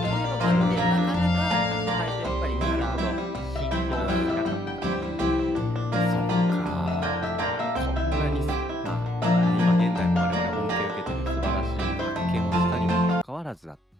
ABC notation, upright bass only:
X:1
M:3/4
L:1/8
Q:"Swing" 1/4=163
K:Cmix
V:1 name="Upright bass" clef=bass
B,,,6 | F,,,2 A,,,2 B,,,2 | C,,6 | C,,6 |
G,,,2 D,,2 C,,2 | B,,,6 | F,,,6 | C,,6 |
B,,,6 | F,,,6 | C,,6 | F,,,6 |]